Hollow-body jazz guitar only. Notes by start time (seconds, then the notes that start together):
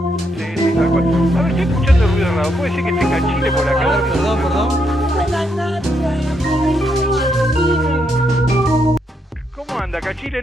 0.76 G#3 A#3 E4
3.02 F3 C4 D#4 G#4
4.14 D#3 C#4 F#4 A4
4.53 D3 C4 F4 G#4
5.85 F3 B3 D#4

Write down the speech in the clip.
Sí, sí, tal cual. A ver, estoy escuchando ruido raro. ¿Puede ser que esté Cachile por acá? A ver, perdón, perdón. Buenas noches, divine. ¿Cómo anda Cachile?